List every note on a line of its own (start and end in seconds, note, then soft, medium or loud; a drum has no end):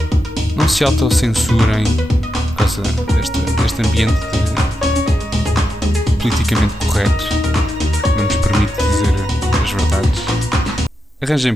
0.00 0.06 A#4 medium
0.00 closed hi-hat soft
0.12 0.18 D#4 medium
0.12 kick loud
0.12 closed hi-hat medium
0.25 0.31 A#4 medium
0.25 closed hi-hat soft
0.36 0.54 D#1 medium
0.36 0.43 D#4 medium
0.36 mid tom medium
0.36 open hi-hat loud
0.36 high conga medium
0.50 closed hi-hat soft
0.61 0.68 D#4 medium
0.61 kick loud
0.61 clap loud
0.61 closed hi-hat medium
0.61 mid tom medium
0.74 closed hi-hat soft
0.86 1.04 D#1 medium
0.86 0.93 D#4 medium
0.86 open hi-hat loud
0.99 1.05 D#4 medium
0.99 closed hi-hat soft
1.11 1.18 B4 loud
1.11 kick loud
1.11 closed hi-hat medium
1.24 1.30 B3 medium
1.24 closed hi-hat soft
1.36 1.45 D#1 loud
1.36 1.42 B3 medium
1.36 open hi-hat loud
1.36 high conga medium
1.49 1.66 D#1 medium
1.49 1.55 B4 medium
1.49 closed hi-hat soft
1.49 mid tom medium
1.60 1.67 B3 medium
1.60 kick loud
1.60 clap loud
1.60 closed hi-hat medium
1.74 1.80 B3 medium
1.74 closed hi-hat soft
1.85 2.03 D#2 loud
1.85 1.92 B3 medium
1.85 open hi-hat loud
1.98 2.04 B4 medium
1.98 closed hi-hat soft
2.10 2.17 B3 medium
2.10 kick loud
2.10 closed hi-hat medium
2.10 mid tom medium
2.23 2.29 D#5 medium
2.23 closed hi-hat soft
2.35 2.53 D#1 medium
2.35 2.42 B3 medium
2.35 clap medium
2.35 open hi-hat loud
2.35 high conga medium
2.48 closed hi-hat soft
2.60 2.66 B3 medium
2.60 kick loud
2.60 clap loud
2.60 closed hi-hat medium
2.73 closed hi-hat soft
2.84 3.02 D#1 loud
2.84 2.91 B3 medium
2.84 open hi-hat loud
2.98 3.04 B3 medium
2.98 closed hi-hat soft
3.08 4.11 A#4 medium
3.08 3.16 A#4 loud
3.08 10.87 A#5 medium
3.08 kick loud
3.08 closed hi-hat medium
3.08 tambourine medium
3.08 shaker medium
3.22 3.28 C#4 medium
3.22 closed hi-hat soft
3.22 shaker soft
3.34 3.43 D#1 loud
3.34 3.41 C#4 medium
3.34 open hi-hat loud
3.34 tambourine medium
3.34 high conga medium
3.47 3.64 D#1 medium
3.47 3.53 A#4 medium
3.47 closed hi-hat soft
3.47 shaker medium
3.59 3.66 C#4 medium
3.59 kick loud
3.59 snare loud
3.59 clap loud
3.59 closed hi-hat medium
3.59 tambourine medium
3.59 shaker medium
3.72 3.78 C#4 medium
3.72 closed hi-hat soft
3.72 shaker soft
3.84 4.02 D#2 loud
3.84 3.90 C#4 medium
3.84 snare soft
3.84 open hi-hat loud
3.84 tambourine medium
3.96 4.03 A#4 medium
3.96 snare soft
3.96 closed hi-hat soft
3.96 shaker medium
4.07 4.15 C#4 medium
4.07 4.84 D#5 loud
4.07 kick loud
4.07 closed hi-hat medium
4.07 tambourine medium
4.07 shaker medium
4.21 4.27 A#4 medium
4.21 snare soft
4.21 closed hi-hat soft
4.21 shaker soft
4.33 4.51 D#1 medium
4.33 4.40 C#4 medium
4.33 mid tom medium
4.33 open hi-hat loud
4.33 tambourine medium
4.33 high conga medium
4.46 closed hi-hat soft
4.46 shaker medium
4.58 4.65 C#4 medium
4.58 kick loud
4.58 snare loud
4.58 clap loud
4.58 closed hi-hat medium
4.58 mid tom medium
4.58 tambourine medium
4.58 shaker medium
4.71 closed hi-hat soft
4.71 shaker soft
4.81 5.01 D#1 medium
4.81 4.89 C#4 medium
4.81 5.05 C#5 medium
4.81 open hi-hat loud
4.81 tambourine medium
4.96 5.02 C#4 medium
4.96 closed hi-hat soft
4.96 shaker medium
5.06 5.14 G#4 loud
5.06 6.02 D#5 medium
5.06 kick loud
5.06 closed hi-hat medium
5.06 tambourine medium
5.06 shaker medium
5.20 5.27 G#3 medium
5.20 closed hi-hat soft
5.20 shaker soft
5.32 5.42 D#1 loud
5.32 5.39 G#3 medium
5.32 open hi-hat loud
5.32 tambourine medium
5.32 high conga medium
5.45 5.63 D#1 loud
5.45 5.51 G#4 loud
5.45 closed hi-hat soft
5.45 mid tom medium
5.45 shaker medium
5.57 5.64 G#3 medium
5.57 kick loud
5.57 snare loud
5.57 clap loud
5.57 closed hi-hat medium
5.57 tambourine medium
5.57 shaker medium
5.70 5.76 G#3 medium
5.70 closed hi-hat soft
5.70 shaker soft
5.82 6.00 D#2 loud
5.82 5.89 G#3 medium
5.82 open hi-hat loud
5.82 tambourine medium
5.94 6.01 G#4 medium
5.94 closed hi-hat soft
5.94 shaker medium
6.07 6.13 G#3 medium
6.07 kick loud
6.07 closed hi-hat medium
6.07 mid tom medium
6.07 tambourine medium
6.07 shaker medium
6.20 6.26 G#4 medium
6.20 snare soft
6.20 closed hi-hat soft
6.20 shaker soft
6.31 6.50 D#1 medium
6.31 6.38 G#3 medium
6.31 clap medium
6.31 open hi-hat loud
6.31 tambourine medium
6.31 high conga medium
6.45 closed hi-hat soft
6.45 shaker medium
6.56 6.63 G#3 medium
6.56 kick loud
6.56 snare loud
6.56 clap loud
6.56 closed hi-hat medium
6.56 tambourine medium
6.56 shaker medium
6.69 snare soft
6.69 closed hi-hat soft
6.69 shaker soft
6.81 6.99 D#1 medium
6.81 6.88 G#3 medium
6.81 open hi-hat medium
6.81 open hi-hat loud
6.94 7.00 G#3 medium
6.94 closed hi-hat soft
6.94 shaker medium
7.04 7.13 A#4 loud
7.04 8.07 D#5 loud
7.04 kick loud
7.04 closed hi-hat medium
7.04 tambourine medium
7.04 shaker medium
7.19 7.25 D#4 medium
7.19 closed hi-hat soft
7.19 shaker soft
7.31 7.40 D#1 loud
7.31 7.37 D#4 medium
7.31 open hi-hat loud
7.31 tambourine medium
7.31 high conga medium
7.44 7.61 D#1 medium
7.44 7.50 A#4 medium
7.44 closed hi-hat soft
7.44 shaker medium
7.55 7.62 D#4 medium
7.55 kick loud
7.55 snare loud
7.55 clap loud
7.55 closed hi-hat medium
7.55 tambourine medium
7.55 shaker medium
7.69 7.75 D#4 medium
7.69 closed hi-hat soft
7.69 shaker soft
7.80 7.98 D#2 loud
7.80 7.87 D#4 medium
7.80 snare soft
7.80 open hi-hat loud
7.80 tambourine medium
7.93 7.99 A#4 medium
7.93 snare soft
7.93 closed hi-hat soft
7.93 shaker medium
8.04 8.12 D#4 medium
8.04 8.81 C#5 loud
8.04 kick loud
8.04 closed hi-hat medium
8.04 tambourine medium
8.04 shaker medium
8.18 8.24 A#4 medium
8.18 snare soft
8.18 closed hi-hat soft
8.18 shaker soft
8.30 8.48 D#1 medium
8.30 8.37 D#4 medium
8.30 mid tom medium
8.30 open hi-hat medium
8.30 tambourine medium
8.30 high conga medium
8.43 closed hi-hat soft
8.43 shaker medium
8.55 8.61 D#4 medium
8.55 kick loud
8.55 snare loud
8.55 clap loud
8.55 closed hi-hat medium
8.55 mid tom medium
8.55 tambourine medium
8.55 shaker medium
8.68 closed hi-hat soft
8.68 shaker soft
8.78 8.97 D#1 medium
8.78 8.86 D#4 medium
8.78 10.48 B4 loud
8.78 open hi-hat loud
8.78 tambourine medium
8.92 8.99 D#4 medium
8.92 closed hi-hat soft
8.92 shaker medium
9.04 9.11 F#4 loud
9.04 kick loud
9.04 closed hi-hat medium
9.04 tambourine medium
9.04 shaker medium
9.17 9.23 B3 medium
9.17 closed hi-hat soft
9.17 shaker soft
9.29 9.38 D#1 loud
9.29 9.36 B3 medium
9.29 open hi-hat loud
9.29 tambourine medium
9.29 high conga medium
9.42 9.59 D#1 loud
9.42 9.48 F#4 medium
9.42 closed hi-hat soft
9.42 mid tom medium
9.42 shaker medium
9.54 9.61 B3 medium
9.54 kick loud
9.54 snare loud
9.54 clap loud
9.54 closed hi-hat medium
9.54 tambourine medium
9.54 shaker medium
9.67 9.73 B3 medium
9.67 closed hi-hat soft
9.67 shaker soft
9.79 9.97 D#2 loud
9.79 9.85 B3 medium
9.79 open hi-hat loud
9.79 tambourine medium
9.92 9.98 F#4 medium
9.92 closed hi-hat soft
9.92 shaker medium
10.03 10.10 B3 medium
10.03 kick loud
10.03 snare loud
10.03 closed hi-hat medium
10.03 mid tom medium
10.03 tambourine medium
10.03 shaker medium
10.16 10.22 F4 medium
10.16 snare loud
10.16 closed hi-hat soft
10.16 tambourine medium
10.16 shaker soft
10.28 10.46 A#1 loud
10.28 10.35 B3 medium
10.28 snare loud
10.28 clap medium
10.28 open hi-hat loud
10.28 tambourine medium
10.28 high conga medium
10.41 closed hi-hat soft
10.41 shaker medium
10.53 10.60 B3 medium
10.53 kick loud
10.53 snare loud
10.53 clap loud
10.53 closed hi-hat medium
10.53 tambourine medium
10.53 shaker medium
10.66 snare soft
10.66 snare medium
10.66 closed hi-hat soft
10.66 shaker soft
10.78 10.87 D#1 loud
10.78 10.84 B3 medium
10.78 open hi-hat medium
10.78 open hi-hat loud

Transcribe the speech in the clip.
não se autocensurem por causa desta, deste ambiente de, de politicamente correto que não nos permite dizer as verdades. Arranjem